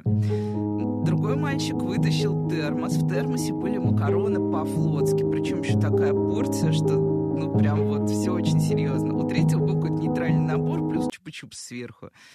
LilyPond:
\new Staff \with { instrumentName = "Grand piano" } { \time 4/4 \key gis \minor \tempo 4 = 65 gis,16 gis'16 dis'16 b16 dis16 gis'16 dis'16 b16 dis16 gis'16 dis'16 b16 dis16 gis'16 dis'16 b16 | gis,16 g'16 dis'16 cis'16 dis16 g'16 dis'16 cis'16 gis,16 g'16 dis'16 cis'16 dis16 g'16 dis'16 cis'16 | gis,16 gis'16 dis'16 b16 dis16 gis'16 dis'16 b16 dis16 gis'16 dis'16 b16 dis16 gis'16 dis'16 b16 | }